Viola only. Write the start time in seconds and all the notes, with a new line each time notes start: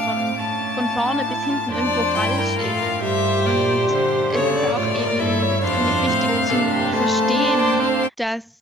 Already playing: D4
0.17 C4
0.39 C#4
1.05 D4
1.27 E4
1.49 F4
1.71 D4
2.16 E4
2.59 F4
3.03 G4
4.33 A4
4.77 F4
5.19 E4
5.63 D4
6.07 C4
6.50 D4
6.93 A3
7.36 D4
7.80 C4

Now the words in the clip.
von, von vorne bis hinten irgendwo falsch ist. Und es ist auch eben, finde ich, wichtig zu verstehen, dass